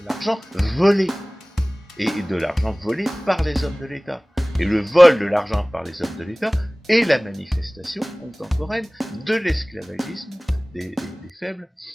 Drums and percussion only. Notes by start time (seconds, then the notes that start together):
0.10 snare, clap, ride bell, tambourine
0.42 ride bell, tambourine
0.51 snare
0.59 kick, ride bell, tambourine
0.91 ride bell, tambourine
1.09 snare, clap, ride bell, tambourine
1.41 ride bell, tambourine
1.57 kick, ride bell, tambourine
1.90 ride bell, tambourine
2.07 snare, clap, ride bell, tambourine
2.40 ride bell, tambourine
2.57 kick, ride bell, tambourine
2.89 ride bell, tambourine
3.06 snare, clap, ride bell, tambourine
3.38 kick, ride bell, tambourine
3.56 kick, snare, crash
4.37 kick, snare, crash
4.55 kick, crash
4.87 closed hi-hat
5.04 snare, closed hi-hat
5.37 closed hi-hat
5.53 kick, closed hi-hat
5.85 snare, closed hi-hat
6.04 snare, closed hi-hat
6.36 closed hi-hat
6.45 snare
6.53 kick, closed hi-hat
6.85 closed hi-hat
7.02 snare, closed hi-hat
7.34 closed hi-hat
7.52 kick, closed hi-hat
7.84 snare, closed hi-hat
8.02 snare, closed hi-hat
8.34 closed hi-hat
8.42 snare
8.51 kick, closed hi-hat
8.84 closed hi-hat
9.00 snare, closed hi-hat
9.32 closed hi-hat
9.49 kick, closed hi-hat
9.82 snare, closed hi-hat
9.99 snare, closed hi-hat
10.32 closed hi-hat
10.40 snare
10.48 kick, closed hi-hat
10.81 closed hi-hat
10.97 snare, closed hi-hat